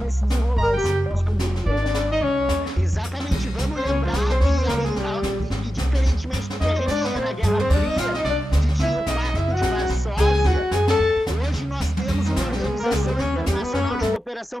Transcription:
0.01 upright bass C2, brush sweep
0.30 snare, hi-hat pedal
0.56 upright bass G1, trumpet A#5, brush sweep
0.63 tenor saxophone A#4
0.73 trumpet G5
0.77 tenor saxophone G4
0.84 upright bass F#1, snare, hi-hat pedal
1.11 upright bass F1, brush sweep
1.39 snare, hi-hat pedal
1.56 snare
1.66 upright bass G#1, tenor saxophone D4, trumpet D5, brush sweep
1.76 snare
1.86 snare
1.94 snare, hi-hat pedal
2.12 tenor saxophone D#4, trumpet D#5
2.21 upright bass C2, tenor saxophone C#4, trumpet C#5, brush sweep
2.48 upright bass E2, snare, hi-hat pedal
2.66 snare
2.76 upright bass F2, brush sweep
2.93 kick
3.03 hi-hat pedal
3.20 snare
3.31 upright bass A#1, brush sweep, kick, snare, crash
3.58 upright bass C2, snare, hi-hat pedal
3.74 tenor saxophone C4, trumpet C5, muted upright bass stroke
3.85 upright bass C#2, tenor saxophone C#4, trumpet C#5, brush sweep, snare
4.04 tenor saxophone F3, trumpet F4
4.13 upright bass C2, tenor saxophone G#3, trumpet G#4, snare, hi-hat pedal
4.29 tenor saxophone C4, trumpet C5, snare
4.40 upright bass D#2, trumpet C#5, brush sweep, snare
4.45 tenor saxophone C#4
4.58 tenor saxophone C4, trumpet C5
4.68 upright bass C#2, tenor saxophone A#3, trumpet A#4, snare, hi-hat pedal
4.84 tenor saxophone G#3, trumpet G#4, snare
4.95 upright bass C2, tenor saxophone G3, trumpet G4, brush sweep, snare
5.22 upright bass A#1, snare, hi-hat pedal
5.40 kick
5.50 upright bass G#1, brush sweep, snare
5.77 upright bass C2, snare, hi-hat pedal
5.94 snare
6.06 upright bass D#2, brush sweep, snare
6.33 upright bass G2, snare, hi-hat pedal
6.50 snare
6.60 upright bass F2, tenor saxophone D#4, trumpet D#5, brush sweep, snare
6.77 tenor saxophone C4, trumpet C5
6.87 upright bass G#2, trumpet D5, snare, hi-hat pedal
6.92 tenor saxophone D4
7.04 tenor saxophone B3, trumpet B4, snare
7.15 upright bass A#2, tenor saxophone C4, trumpet C5, brush sweep, snare
7.31 tenor saxophone F3, trumpet F4
7.42 upright bass G2, tenor saxophone G#3, trumpet G#4, floor tom, hi-hat pedal
7.58 tenor saxophone C4, trumpet C5, floor tom
7.70 upright bass D#2, trumpet D5, brush sweep, kick, snare, crash
7.74 tenor saxophone D4
7.86 trumpet D#5, muted upright bass stroke
7.90 tenor saxophone D#4
7.96 upright bass A#1, tenor saxophone F4, trumpet F5, snare, hi-hat pedal
8.14 tenor saxophone D#4, trumpet D#5, snare
8.24 upright bass C2, trumpet D5, brush sweep, snare
8.30 tenor saxophone D4
8.51 upright bass D2, snare, hi-hat pedal
8.68 snare
8.79 upright bass C#2, tenor saxophone E4, trumpet E5, brush sweep, snare
8.96 muted upright bass stroke
9.06 upright bass B1, trumpet D#5, snare, hi-hat pedal
9.11 tenor saxophone D#4
9.24 snare
9.34 upright bass F#1, tenor saxophone E4, trumpet E5, brush sweep, snare
9.52 tenor saxophone F#4, trumpet F#5
9.61 upright bass A#1, snare, hi-hat pedal
9.78 snare
9.89 upright bass B1, brush sweep, snare
10.17 upright bass C#2, tenor saxophone G#4, trumpet G#5, snare, hi-hat pedal
10.33 snare
10.44 upright bass D#2, tenor saxophone F#4, trumpet F#5, brush sweep, snare
10.61 muted upright bass stroke
10.71 upright bass F#2, tenor saxophone G#4, trumpet G#5, snare, hi-hat pedal
10.88 tenor saxophone A4, trumpet A5, snare, ride
10.98 upright bass F2, brush sweep
11.16 muted upright bass stroke
11.27 upright bass D#2, snare, hi-hat pedal
11.43 snare
11.53 upright bass C#2, brush sweep, snare
11.80 upright bass D#2, snare, hi-hat pedal
11.97 high tom
12.08 upright bass F2, brush sweep, kick, snare, crash
12.25 tenor saxophone D#3, trumpet D#4, snare
12.36 upright bass A#1, tenor saxophone F3, trumpet F4, snare, hi-hat pedal
12.52 tenor saxophone G3, trumpet G4, snare
12.63 upright bass C2, tenor saxophone G#3, trumpet G#4, brush sweep, snare
12.79 tenor saxophone A#3, trumpet A#4, muted upright bass stroke
12.91 upright bass C#2, tenor saxophone G#3, trumpet G#4, snare, hi-hat pedal
13.01 tenor saxophone G3, trumpet G4
13.07 trumpet C5, snare
13.12 tenor saxophone C4
13.19 upright bass D#2, tenor saxophone C#4, trumpet C#5, brush sweep, snare
13.37 tenor saxophone E3, trumpet E4
13.46 upright bass E2, tenor saxophone G3, trumpet G4, snare, hi-hat pedal
13.62 tenor saxophone B3, trumpet B4, muted upright bass stroke
13.73 upright bass F#2, tenor saxophone C#4, trumpet C#5, brush sweep, snare
13.90 tenor saxophone B3, trumpet B4, muted upright bass stroke
14.01 upright bass G2, tenor saxophone A3, trumpet A4, snare, hi-hat pedal

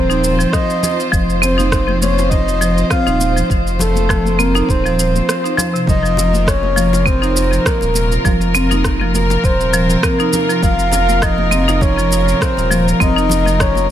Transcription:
Already playing: sub bass D#1, string section F3 C4 F4 C5, soft synth lead C5, synth texture C5
0.10 marimba D#4, shaker
0.24 shaker
0.39 marimba F3, shaker
0.53 soft synth lead D#5, kick, cross-stick, shaker
0.70 shaker
0.83 low conga, shaker
1.00 shaker
1.12 sub bass F1, marimba F3, kick, shaker
1.30 shaker
1.42 marimba C4, soft synth lead C5, high bongo, low conga, shaker
1.58 marimba D#4, high conga, shaker
1.72 kick, cross-stick, shaker
1.88 marimba F3, high conga
2.02 soft synth lead C#5, high conga, shaker
2.18 high bongo, shaker
2.30 soft synth lead D#5, kick, low conga, shaker
2.48 shaker
2.61 marimba F3, high bongo, shaker
2.78 shaker
2.90 marimba C4, soft synth lead F5, kick, cross-stick, shaker
3.07 sub bass D#1, marimba D#4, high bongo, shaker
3.20 high conga, shaker
3.36 marimba F3, shaker
3.50 sub bass F1, kick, shaker
3.67 shaker
3.79 soft synth lead A4, cross-stick, high bongo, low conga, shaker
3.95 high conga, shaker
4.09 marimba F3, kick, cross-stick, shaker
4.26 high conga, shaker
4.39 marimba C4, soft synth lead A#4, high conga, shaker
4.55 marimba D#4, high bongo, shaker
4.69 sub bass D#1, soft synth lead C5, kick, shaker
4.85 marimba F3, shaker
4.99 shaker
5.15 high conga, shaker
5.29 cross-stick, shaker
5.44 marimba D#4, shaker
5.57 marimba F3, low conga, shaker
5.74 marimba C3, shaker
5.87 sub bass F1, string section C3 F3 F4 A#4, synth texture A#4, soft synth lead D#5, kick, low conga, shaker
6.03 marimba F3, shaker
6.17 high bongo, low conga, shaker
6.33 high conga, shaker
6.47 soft synth lead C#5, kick, cross-stick, shaker
6.63 high conga
6.76 marimba F3, high conga, shaker
6.93 high bongo, shaker
7.06 marimba C4, soft synth lead C5, kick, low conga, shaker
7.22 marimba D#4, shaker
7.36 high bongo, shaker
7.52 marimba F3, shaker
7.66 soft synth lead A#4, kick, cross-stick, shaker
7.81 sub bass D#1, high bongo, shaker
7.94 high conga, shaker
8.12 shaker
8.25 sub bass F1, marimba F3, kick, low conga, shaker
8.41 shaker
8.54 marimba C4, high bongo, low conga, shaker
8.71 marimba D#4, high conga, shaker
8.84 kick, cross-stick, shaker
9.01 marimba F3, high conga
9.14 soft synth lead A#4, high conga, shaker
9.30 high bongo, shaker
9.44 sub bass D#1, soft synth lead C5, kick, shaker
9.61 shaker
9.73 marimba F3, shaker
9.90 shaker
10.03 marimba C4, soft synth lead A#4, kick, cross-stick, shaker
10.20 marimba D#4, shaker
10.33 low conga, shaker
10.49 marimba F3, shaker
10.62 sub bass F1, soft synth lead F5, kick, low conga, shaker
10.79 shaker
10.92 high bongo, low conga, shaker
11.08 high conga, shaker
11.22 marimba F3, soft synth lead D#5, kick, cross-stick, shaker
11.38 high conga
11.51 marimba C4, high conga, shaker
11.68 marimba D#4, high bongo, shaker
11.81 soft synth lead C#5, kick, low conga, shaker
11.98 marimba F3, shaker
12.11 high bongo, shaker
12.28 shaker
12.41 soft synth lead C5, kick, cross-stick, shaker
12.57 sub bass D#1, high bongo, shaker
12.70 marimba F3, high conga, shaker
12.88 shaker
13.00 sub bass F1, marimba C4, soft synth lead D#5, kick, low conga, shaker
13.16 marimba D#4, shaker
13.29 high bongo, low conga, shaker
13.45 marimba F3, high conga, shaker
13.60 soft synth lead C#5, kick, cross-stick, shaker
13.75 high conga, shaker

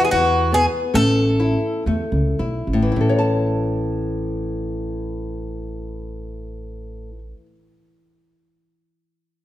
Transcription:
Already playing: nylon-string guitar E3 B3
0.05 bouzouki G#4
0.11 upright bass E2, nylon-string guitar E3, bouzouki F#4
0.52 nylon-string guitar B3, bouzouki G#4
0.94 upright bass A1, nylon-string guitar A3, bouzouki A4
1.40 nylon-string guitar E4
1.86 upright bass E2, nylon-string guitar A3
2.12 upright bass C#2
2.39 upright bass B1, nylon-string guitar E4
2.67 upright bass A1
2.73 nylon-string guitar A2
2.82 nylon-string guitar E3
2.92 nylon-string guitar E4
2.96 upright bass A1
3.01 nylon-string guitar A4
3.09 nylon-string guitar C#5
3.19 nylon-string guitar A5

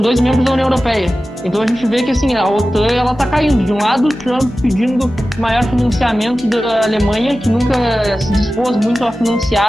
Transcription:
Already playing: analog synth pad C3 A3 G4 B4, nylon-string guitar A3 C4 E4 G4 B4, clean electric guitar G4
0.03 shaker
0.16 fretless electric bass C2, clean electric guitar A4, shaker
0.33 fretless electric bass E2, finger snap, high bongo, low conga, shaker
0.47 clean electric guitar E4, finger snap, shaker
0.64 shaker
0.75 nylon-string guitar A3 C4 E4 G4 B4, kick, low conga, shaker
0.94 shaker
1.04 fretless electric bass D2, analog synth pad D3 A3 C4, nylon-string guitar F3 C4 D4 E5, clean electric guitar F4, kick, shaker
1.08 nylon-string guitar A4, analog synth pad E5
1.24 shaker
1.37 shaker
1.55 shaker
1.68 finger snap, shaker
1.85 shaker
1.98 clean electric guitar B4, shaker
2.15 fretless electric bass D2, kick, shaker
2.28 clean electric guitar A4, shaker
2.45 shaker
2.59 fretless electric bass F2, high bongo, shaker
2.76 fretless electric bass A1, shaker
2.89 clean electric guitar G4, finger snap, shaker
3.07 shaker
3.18 nylon-string guitar F3 C4 D4 E4 A4, clean electric guitar F#4, kick, shaker
3.36 low conga, shaker
3.48 fretless electric bass B1, analog synth pad D#3 G3 A3 B3, nylon-string guitar G3 B3 D#4 F#4, kick, shaker
3.52 nylon-string guitar A4
3.66 shaker
3.80 shaker
3.97 shaker
4.11 finger snap, shaker
4.27 shaker
4.40 low conga, shaker
4.57 fretless electric bass B1, kick, shaker
4.70 shaker
4.87 shaker
5.01 fretless electric bass D#2, shaker
5.17 fretless electric bass F#1, finger snap, high bongo, low conga, shaker
5.32 finger snap, shaker
5.48 fretless electric bass F#1, high bongo, shaker
5.61 fretless electric bass A1, nylon-string guitar G3 B3 D#4 F#4 A4, high tom, low conga, shaker
5.78 mid tom, shaker
5.89 fretless electric bass E2, nylon-string guitar G3 D4 E4 F#5, kick, closed hi-hat, shaker
5.94 analog synth pad E3 G3 F#5, nylon-string guitar B4
6.08 shaker
6.21 shaker
6.39 closed hi-hat, shaker
6.52 clean electric guitar G4, finger snap, closed hi-hat, shaker
6.69 shaker
6.82 shaker
7.00 fretless electric bass E2, clean electric guitar B4, kick, closed hi-hat, shaker
7.13 clean electric guitar C#5, closed hi-hat, shaker
7.30 shaker
7.44 fretless electric bass G2, shaker
7.60 fretless electric bass B1, clean electric guitar B4, closed hi-hat, shaker
7.72 clean electric guitar A4, finger snap, closed hi-hat, shaker
7.91 shaker
8.04 nylon-string guitar G3 D4 E4 F#4 B4, kick, shaker
8.21 fretless electric bass E1, closed hi-hat, low conga, shaker
8.32 fretless electric bass D2, analog synth pad C3 F3 E5, nylon-string guitar A3 D4 F4 E5, clean electric guitar G#4, kick, closed hi-hat, shaker
8.36 nylon-string guitar C5
8.50 clean electric guitar G4, shaker
8.65 shaker
8.81 clean electric guitar F4, closed hi-hat, shaker
8.96 finger snap, closed hi-hat, shaker
9.12 shaker
9.25 clean electric guitar C5, shaker
9.42 fretless electric bass D2, kick, closed hi-hat, shaker
9.56 closed hi-hat, shaker

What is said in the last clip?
dois membros da União Europeia. Então a gente vê que assim, a OTAN ela está caindo. De um lado, Trump pedindo maior financiamento da Alemanha, que nunca se dispôs muito a financiar